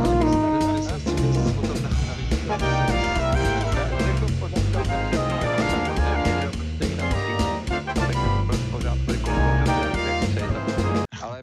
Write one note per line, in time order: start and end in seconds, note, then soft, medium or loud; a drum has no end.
0.00 0.21 D#3 medium
0.00 0.21 G3 medium
0.00 0.21 A#3 medium
0.00 0.21 D4 medium
0.00 0.21 F4 medium
0.05 0.32 A#1 loud
0.05 0.24 F4 loud
0.05 kick soft
0.05 hi-hat pedal medium
0.05 ride medium
0.21 0.33 D#3 medium
0.21 0.33 G3 medium
0.21 0.33 A#3 medium
0.21 0.33 D4 medium
0.21 0.90 D#4 medium
0.21 0.33 F4 medium
0.21 ride medium
0.32 0.49 G#1 loud
0.32 kick soft
0.32 ride medium
0.51 muted upright bass stroke soft
0.61 0.88 G1 medium
0.61 kick soft
0.61 hi-hat pedal medium
0.61 ride medium
0.77 ride medium
0.89 1.17 D2 medium
0.89 kick soft
0.89 ride medium
1.06 1.33 F3 medium
1.06 1.33 G#3 medium
1.06 1.33 C4 medium
1.06 1.33 D4 medium
1.06 1.34 F4 medium
1.06 snare medium
1.17 1.45 C2 loud
1.17 kick soft
1.17 hi-hat pedal medium
1.17 ride medium
1.34 1.46 G3 medium
1.34 1.46 A#3 medium
1.34 1.46 B3 medium
1.34 1.46 D#4 medium
1.34 1.46 F4 medium
1.34 ride medium
1.46 1.74 G1 loud
1.46 snare medium
1.63 snare medium
1.74 2.02 B1 medium
1.74 snare medium
1.74 hi-hat pedal medium
1.91 kick medium
1.91 crash medium
2.02 2.13 D#2 medium
2.02 kick soft
2.11 2.20 C2 medium
2.21 2.30 A#1 medium
2.31 2.59 D2 loud
2.31 kick soft
2.31 snare medium
2.31 hi-hat pedal medium
2.31 ride medium
2.48 2.53 G#3 medium
2.48 2.54 F4 medium
2.48 2.54 A#4 medium
2.48 2.55 D5 medium
2.48 2.54 G#5 medium
2.59 2.87 C2 loud
2.59 2.86 A#3 loud
2.59 2.86 D#4 medium
2.59 2.87 D#4 loud
2.59 2.86 G4 medium
2.59 2.87 A#4 medium
2.59 2.87 D5 medium
2.59 2.87 G5 loud
2.59 kick soft
2.59 ride medium
2.88 2.98 A#1 medium
2.88 3.15 G3 loud
2.88 3.15 A#3 loud
2.88 3.17 D#4 medium
2.88 3.16 F4 loud
2.88 3.17 A#4 medium
2.88 3.17 D5 medium
2.88 3.17 F5 loud
2.88 kick soft
2.88 snare medium
2.88 hi-hat pedal medium
2.88 ride medium
2.96 3.05 G1 medium
3.04 3.15 D#1 medium
3.04 ride medium
3.15 3.43 C2 medium
3.15 3.33 G3 medium
3.15 3.32 A#3 medium
3.15 3.33 E4 medium
3.15 3.34 E5 loud
3.15 kick soft
3.15 ride medium
3.19 3.34 C4 medium
3.19 3.34 G4 medium
3.19 3.34 A#4 medium
3.32 3.60 A#3 loud
3.32 3.61 E4 medium
3.32 3.62 E4 loud
3.32 3.61 G4 medium
3.32 3.62 A#4 medium
3.32 3.62 C5 medium
3.32 3.62 G5 loud
3.32 kick loud
3.32 crash medium
3.43 3.71 G#1 loud
3.43 hi-hat pedal medium
3.61 3.73 G3 medium
3.61 3.73 A#3 medium
3.61 3.73 C4 medium
3.61 3.73 E4 medium
3.61 3.74 G4 medium
3.61 3.74 A#4 medium
3.61 3.74 E5 medium
3.61 ride medium
3.72 3.99 A#1 loud
3.72 3.82 A#3 medium
3.72 3.80 D4 medium
3.72 3.82 E4 medium
3.72 3.82 G4 medium
3.72 3.82 D5 medium
3.72 kick soft
3.72 ride medium
3.88 4.15 E3 medium
3.88 4.15 G3 medium
3.88 4.17 A#3 medium
3.88 4.15 C4 medium
3.88 4.17 E4 medium
3.88 4.17 G4 medium
3.88 4.17 C5 medium
3.99 4.27 C2 loud
3.99 kick soft
3.99 snare medium
3.99 hi-hat pedal medium
3.99 ride medium
4.17 ride medium
4.28 4.55 F1 medium
4.28 kick soft
4.28 ride medium
4.56 4.84 G1 loud
4.56 kick soft
4.56 snare medium
4.56 hi-hat pedal medium
4.56 ride medium
4.73 4.79 G4 medium
4.73 ride medium
4.78 4.82 D#4 medium
4.78 4.82 G#4 medium
4.78 4.82 C5 medium
4.78 4.82 G5 medium
4.84 5.12 G#1 loud
4.84 5.12 G#3 medium
4.84 5.11 C4 medium
4.84 5.12 F4 medium
4.84 kick soft
4.84 ride medium
4.89 5.13 D#4 medium
4.89 5.13 G#4 medium
4.89 5.13 C5 medium
4.89 5.13 F5 medium
5.12 5.40 C2 medium
5.12 5.40 G#3 medium
5.12 5.42 C4 medium
5.12 5.41 D#4 medium
5.12 5.43 G#4 medium
5.12 kick soft
5.12 snare medium
5.12 hi-hat pedal medium
5.12 ride medium
5.17 5.43 C4 medium
5.17 5.43 F4 medium
5.17 5.43 D#5 loud
5.30 ride medium
5.41 5.68 A#1 loud
5.41 5.58 F3 medium
5.41 5.57 G#3 medium
5.41 5.60 A#3 medium
5.41 5.58 D4 medium
5.41 5.60 F4 medium
5.41 5.60 G#4 medium
5.41 5.60 D5 loud
5.41 kick soft
5.41 ride medium
5.58 5.87 G#3 medium
5.58 5.87 D4 medium
5.58 5.88 D4 loud
5.58 5.87 F4 medium
5.58 5.87 G#4 loud
5.58 5.88 A#4 loud
5.58 5.88 F5 loud
5.58 snare loud
5.58 ride medium
5.69 5.97 D#2 loud
5.69 hi-hat pedal medium
5.85 5.99 D#4 medium
5.85 5.98 G4 medium
5.85 5.99 G#4 medium
5.85 5.99 C5 medium
5.85 5.99 G5 medium
5.85 ride medium
5.96 6.24 D2 loud
5.96 6.15 D3 medium
5.96 6.14 F3 medium
5.96 6.13 G#3 medium
5.96 6.15 F4 medium
5.96 6.14 A#4 medium
5.96 6.15 D5 loud
5.96 6.15 G#5 loud
5.96 kick soft
5.96 ride medium
6.14 6.43 G#3 medium
6.14 6.43 D4 medium
6.14 6.42 F4 medium
6.14 6.43 G#4 medium
6.14 6.43 A#4 medium
6.14 6.43 F5 loud
6.25 6.53 F2 medium
6.25 kick soft
6.25 snare medium
6.25 hi-hat pedal medium
6.25 ride medium
6.41 ride soft
6.53 6.81 D#2 medium
6.53 kick soft
6.53 ride medium
6.82 7.10 F2 loud
6.82 kick soft
6.82 snare medium
6.82 hi-hat pedal medium
6.82 ride medium
6.99 7.11 C4 medium
6.99 7.11 G#4 medium
6.99 7.11 D5 medium
6.99 7.11 F5 medium
6.99 7.11 C6 medium
6.99 ride medium
7.11 7.38 G2 loud
7.11 7.57 D3 medium
7.11 7.57 G3 medium
7.11 7.57 A#3 medium
7.11 7.57 G4 medium
7.11 7.57 D5 medium
7.11 7.57 D#5 medium
7.11 7.57 A#5 loud
7.11 kick soft
7.11 ride medium
7.39 7.66 D#2 medium
7.39 kick soft
7.39 snare medium
7.39 hi-hat pedal medium
7.39 ride medium
7.67 7.95 D2 medium
7.67 7.76 A3 medium
7.67 7.76 C4 medium
7.67 7.78 D4 medium
7.67 7.76 F4 medium
7.67 7.78 F5 loud
7.67 kick soft
7.67 ride medium
7.71 7.78 A4 medium
7.71 7.78 C5 medium
7.86 7.92 E4 medium
7.86 7.91 G4 medium
7.86 7.92 A4 medium
7.86 7.92 C5 medium
7.86 7.92 G5 medium
7.96 8.23 C2 loud
7.96 8.04 C3 medium
7.96 8.04 F3 medium
7.96 8.04 A3 medium
7.96 8.06 F4 medium
7.96 8.05 C5 medium
7.96 8.06 D5 medium
7.96 8.06 A5 loud
7.96 kick soft
7.96 snare medium
7.96 hi-hat pedal medium
7.96 ride medium
8.13 8.39 D3 medium
8.13 8.39 F3 medium
8.13 8.39 B3 medium
8.13 8.40 G4 medium
8.13 8.40 D5 medium
8.13 8.40 F5 medium
8.13 8.40 B5 medium
8.13 ride medium
8.24 8.51 G1 loud
8.24 kick soft
8.52 8.79 B1 medium
8.52 kick soft
8.52 snare medium
8.52 hi-hat pedal medium
8.52 ride medium
8.80 9.08 C2 medium
8.80 kick soft
8.80 ride medium
9.08 9.36 A#1 loud
9.08 kick soft
9.08 snare medium
9.08 hi-hat pedal medium
9.08 ride medium
9.25 9.62 A#2 loud
9.25 9.62 D#3 loud
9.25 9.62 G#3 loud
9.25 9.63 D#4 medium
9.25 9.63 A#4 medium
9.25 9.63 D5 medium
9.25 9.63 G#5 medium
9.25 ride medium
9.37 9.64 C2 loud
9.37 kick soft
9.65 9.93 D2 medium
9.65 9.91 A#3 loud
9.65 9.91 D#4 loud
9.65 9.92 D#4 medium
9.65 9.91 G4 loud
9.65 9.92 A#4 loud
9.65 9.92 D5 loud
9.65 9.92 G5 loud
9.65 kick soft
9.65 snare medium
9.65 hi-hat pedal medium
9.65 ride medium
9.83 ride medium
9.93 10.21 D#2 loud
9.93 10.21 G3 loud
9.93 10.21 A#3 loud
9.93 10.22 D#4 medium
9.93 10.21 F4 medium
9.93 10.22 A#4 medium
9.93 10.23 D5 medium
9.93 10.22 F5 loud
9.93 kick soft
9.93 ride medium
10.21 10.32 G2 loud
10.21 kick soft
10.21 snare medium
10.21 hi-hat pedal medium
10.21 ride medium
10.30 10.38 D#2 medium
10.37 10.48 C2 medium
10.37 10.48 G3 medium
10.37 10.48 A#3 medium
10.37 10.50 A#3 medium
10.37 10.50 D4 medium
10.37 10.48 D#4 medium
10.37 10.50 G4 medium
10.37 10.50 D#5 medium
10.37 ride medium
10.49 10.77 G#2 loud
10.49 10.79 E3 medium
10.49 10.79 G#3 medium
10.49 10.80 A#3 medium
10.49 10.96 C4 medium
10.49 10.95 E4 medium
10.49 10.81 G#4 medium
10.49 10.95 C5 medium
10.67 snare medium
10.77 11.05 F#2 medium
10.77 11.05 A#2 medium
10.77 11.05 E3 medium
10.77 11.05 G#3 medium
10.77 snare medium
10.77 hi-hat pedal medium
10.81 11.05 A#3 medium
10.81 11.05 D#4 medium
10.81 11.05 G#4 loud
10.95 snare medium